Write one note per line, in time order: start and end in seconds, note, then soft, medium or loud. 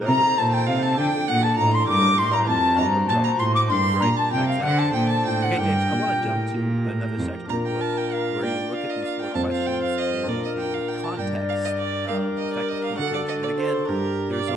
0.03 0.94 D#4 medium
0.03 0.94 A4 medium
0.03 0.96 C5 medium
0.03 0.39 A#5 medium
0.07 0.35 C3 medium
0.07 0.16 C3 medium
0.07 0.40 A#5 loud
0.38 0.70 A#2 medium
0.38 0.66 A#2 medium
0.38 0.51 A5 medium
0.38 0.55 A5 medium
0.51 0.68 G5 medium
0.51 0.67 G5 medium
0.67 0.98 C3 medium
0.67 0.96 C3 medium
0.67 0.84 F5 medium
0.83 0.99 A5 medium
0.83 0.98 A5 medium
0.94 1.82 D4 medium
0.94 1.85 A4 medium
0.94 1.29 G5 medium
0.99 1.07 D3 medium
0.99 1.26 D3 medium
0.99 1.27 G5 loud
1.28 1.56 A#2 medium
1.28 1.59 A#2 medium
1.28 1.44 F#5 medium
1.28 1.45 F#5 loud
1.42 1.56 A5 medium
1.42 1.59 A5 loud
1.57 1.86 A2 medium
1.57 1.88 A2 medium
1.57 1.73 A#5 medium
1.57 1.76 A#5 loud
1.73 1.87 C6 medium
1.73 1.88 C6 medium
1.84 2.16 D4 medium
1.84 2.75 G4 medium
1.84 2.76 A#4 medium
1.84 2.20 D6 loud
1.88 2.16 G2 medium
1.88 2.18 G2 medium
1.88 2.20 D6 loud
2.18 2.50 A2 medium
2.18 2.46 A2 medium
2.18 2.32 C6 medium
2.18 2.36 C6 loud
2.32 2.39 A#5 medium
2.32 2.49 A#5 loud
2.47 2.80 F2 medium
2.47 2.76 F2 medium
2.47 2.77 A5 medium
2.47 2.81 A5 loud
2.75 3.09 G2 medium
2.75 3.07 D4 medium
2.75 3.67 F#4 medium
2.75 3.67 C5 medium
2.75 2.86 A#5 medium
2.79 3.07 G2 medium
2.79 3.10 A#5 loud
3.08 3.40 A#2 medium
3.08 3.37 A#2 medium
3.08 3.26 A5 loud
3.08 3.16 A5 medium
3.24 3.30 A#5 medium
3.24 3.41 A#5 loud
3.39 3.72 A2 medium
3.39 3.68 A2 medium
3.39 3.54 C6 loud
3.39 3.46 C6 medium
3.55 3.61 D6 medium
3.55 3.62 D6 medium
3.68 4.01 G2 medium
3.68 4.29 D4 medium
3.68 4.60 G4 medium
3.68 4.61 A#4 medium
3.68 4.02 C6 loud
3.68 4.04 C6 loud
3.72 4.00 G2 medium
4.00 4.10 A#2 medium
4.00 4.30 A#2 medium
4.00 4.17 A#5 medium
4.00 4.18 A#5 medium
4.17 4.33 A5 medium
4.17 4.32 A5 loud
4.32 4.63 C3 medium
4.32 4.61 C3 medium
4.32 4.48 G5 loud
4.32 4.47 G5 medium
4.48 4.63 F5 medium
4.48 4.64 F5 loud
4.60 4.95 D3 medium
4.60 5.52 D4 medium
4.60 5.55 A4 medium
4.60 5.56 C5 soft
4.60 4.81 F#5 loud
4.64 4.93 D3 medium
4.64 4.80 F#5 medium
4.78 4.92 A5 medium
4.78 4.96 A5 medium
4.93 5.26 A#2 medium
4.93 5.24 A#2 medium
4.93 5.08 G5 medium
4.93 5.13 G5 medium
5.09 5.25 A5 medium
5.09 5.30 A5 medium
5.25 5.56 A2 medium
5.25 5.58 A2 medium
5.25 5.44 G5 medium
5.25 5.46 G5 medium
5.42 5.59 F#5 medium
5.42 5.61 F#5 medium
5.54 6.18 D4 medium
5.54 7.44 G4 medium
5.54 7.45 A#4 soft
5.54 6.54 G5 medium
5.58 5.87 G2 medium
5.58 5.90 G2 medium
5.58 6.55 G5 loud
5.91 6.20 A#2 medium
5.91 5.99 A#2 medium
6.23 6.54 A2 medium
6.23 6.52 A2 medium
6.55 6.88 A#2 medium
6.55 6.84 A#2 medium
6.87 7.19 A2 medium
6.87 7.15 A2 medium
7.19 7.27 F2 medium
7.19 7.47 F2 medium
7.47 8.39 A#2 medium
7.47 9.30 D4 soft
7.47 9.31 F4 soft
7.47 9.31 A#4 soft
7.47 7.56 A#5 medium
7.51 8.39 A#2 soft
7.51 8.45 A#4 medium
7.66 7.82 G5 medium
7.81 7.99 A5 medium
7.97 8.14 G5 medium
8.13 8.43 F5 medium
8.43 9.32 A#3 medium
8.43 9.32 A#3 soft
8.43 9.37 D5 medium
8.43 8.73 G5 medium
8.75 8.91 F5 medium
8.90 9.04 D#5 medium
9.04 9.20 F5 medium
9.21 9.34 G5 medium
9.32 10.24 F2 medium
9.32 10.23 C4 soft
9.32 10.23 F4 soft
9.32 10.25 A4 soft
9.32 10.29 C5 medium
9.32 9.41 A5 medium
9.37 10.24 F2 soft
9.52 9.68 F5 medium
9.66 9.82 G5 medium
9.83 9.99 F5 medium
9.98 10.30 D#5 medium
10.24 11.12 D4 soft
10.24 11.15 F4 soft
10.24 11.15 A#4 soft
10.24 11.17 A#4 medium
10.28 11.15 A#2 medium
10.28 11.15 A#2 soft
10.28 10.43 D5 medium
10.45 10.50 D#5 medium
10.58 10.75 G5 medium
10.74 10.90 F5 medium
10.88 11.05 G5 medium
11.04 11.18 A5 medium
11.14 12.93 D4 soft
11.14 12.94 G4 soft
11.14 12.95 A#4 soft
11.18 12.05 G2 medium
11.18 12.05 G2 soft
11.18 12.07 D5 medium
11.18 11.27 G5 medium
11.49 11.55 F5 medium
11.65 11.71 D#5 medium
11.78 12.07 D5 medium
12.08 12.95 G3 soft
12.08 12.96 G3 medium
12.08 12.98 A#4 medium
12.08 12.16 F5 medium
12.38 12.53 D#5 medium
12.53 12.70 D5 medium
12.69 12.84 D#5 medium
12.84 12.97 F5 medium
12.95 13.83 D4 soft
12.95 13.85 F#4 soft
12.95 13.86 A4 soft
12.95 13.14 F#5 medium
12.99 13.85 D3 medium
12.99 13.85 D3 soft
12.99 13.91 A4 medium
13.14 13.20 D5 medium
13.28 13.35 D#5 medium
13.43 13.49 D5 medium
13.57 13.87 C5 medium
13.85 14.55 G2 medium
13.85 14.55 D4 soft
13.85 14.55 G4 soft
13.85 14.33 A#4 medium
13.85 14.55 A#4 soft
13.89 14.55 G2 soft
13.89 14.52 G4 medium
14.33 14.49 D5 medium
14.48 14.55 F5 medium